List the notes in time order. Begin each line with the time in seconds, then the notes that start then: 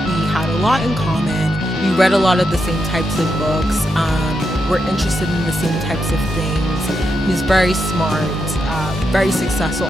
0.05 G#1 G#2 D#3 G#3 E5
0.38 D#5
0.66 A1 A2 E3 D5
0.82 G#1 G#2 D#3
0.98 G#1 G#2 D#3
1.14 C#2 C#3 G#3 D#5
1.29 G#1 G#2 D#3 F#5
1.60 B1 B2 F#3
1.75 E2 E3 B3 E4
1.92 E5
2.22 B1 B2 F#3
2.37 G#1 G#2 D#3
2.53 G#1 G#2 D#3 G#3 D#5, kick, open hi-hat
3.15 A1 A2 E3 E5, snare, open hi-hat
3.31 G#1 G#2 D#3
3.46 G#1 G#2 D#3
3.62 C#2 C#3 G#3, kick, snare
3.76 G#1 G#2 D#3 D5, open hi-hat
4.09 B1 B2 F#3 B3 B4, kick
4.40 E5, snare, open hi-hat
4.55 C#2 C#3 G#3 C#4, kick
5.01 G#1 G#2 D#3 G#3 F#5, kick, open hi-hat
5.63 A1 A2 E3 G#5, snare, open hi-hat
5.78 G#1 G#2 D#3
5.94 G#1 G#2 D#3 D#5
6.09 C#2 C#3 G#3, kick
6.25 G#1 G#2 D#3, open hi-hat
6.56 B1 B2 F#3 B3, kick
6.75 snare
6.87 F#5, snare, open hi-hat
7.01 C#2 C#3 G#3 C#4, kick
7.48 G#1 G#2 D#3 G#3 E5, kick, open hi-hat
8.09 A1 A2 E3 D#5, snare, open hi-hat
8.25 G#1 G#2 D#3
8.41 G#1 G#2 D#3
8.56 C#2 C#3 G#3, kick
8.71 G#1 G#2 D#3 D5, open hi-hat
9.02 B1 B2 F#3 B3, kick
9.20 snare
9.32 F#5, snare, open hi-hat
9.48 C#2 C#3 G#3 C#4, kick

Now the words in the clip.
we had a lot in common. We read a lot of the same types of books. Um, we're interested in the same types of things. He's very smart, uh, very successful.